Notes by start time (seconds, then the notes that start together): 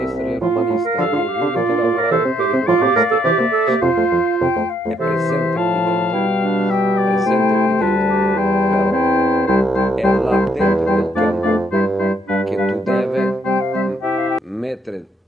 Already playing: C2 C4 E5
0.13 C4 E5
0.41 A2 F3 F4 F5
0.56 A2 C4
0.70 A2 A3
0.85 A#4
0.98 D3 F3 A4 F5
1.12 D3 D4 F4
1.28 G4
1.41 D3 D4
1.55 A#2 F3 F4 D5
1.69 A#2 D4
1.83 A#2 A#3
1.97 A#4
2.10 C3 E3 A4 C5 E5
2.25 C3 C4
2.39 G4
2.53 C3 C4
2.67 A2 F3 F4 D5 F5
2.81 A2 C4 G4
2.96 A2 A3 A#4
3.11 A4
3.23 C3 E3 G4 E5
3.38 C3 A#3
3.52 A4
3.67 C3 A#3 G4
3.81 F2 C3 F4 C5 F5
3.97 F2 A3
4.12 F2 F3
4.40 F2 C3 G5
4.56 F2 A3
4.69 F5
4.85 F2 A3
4.99 C3 E3 A4 C5 E5
5.28 G4
5.56 A2 F3 F4 F5 A5
5.84 F4
6.13 B2 G3 E4 G5
6.42 D4
6.69 G4 E5 G5
6.98 D5
7.25 C3 A3 E4 C5
7.53 E4
7.81 D2 G3 F4 B4 A5
8.08 G4
8.36 E2 G3 E4 C5 G5
8.92 C4 E4 C5 G5
9.47 C2 G3 E4 C5 G5
9.75 G3 E4 C5 G5
10.03 C2 G3 E4 C5 G5
10.31 G3 E4 C5 G5
10.59 E2 G3 E4 C5 G5
10.87 G3 E4 C5 G5
11.16 F2 A3 D4 D5 F5
11.43 A3 D4 D5 F5
11.72 G2 G3 E4 C5 E5
11.99 G3 E4 C5 E5
12.28 G2 G3 D4 B4 F5
12.57 G3 D4 B4 F5
12.86 C3 G3 C4 C5 E5
13.16 G3 C4 C5 E5
13.44 C3 G3 C4 C5 G5
13.60 F5
13.73 G3 C4 C5 E5
14.01 C3 E4 G4 E5 G5
14.18 F5
14.29 G5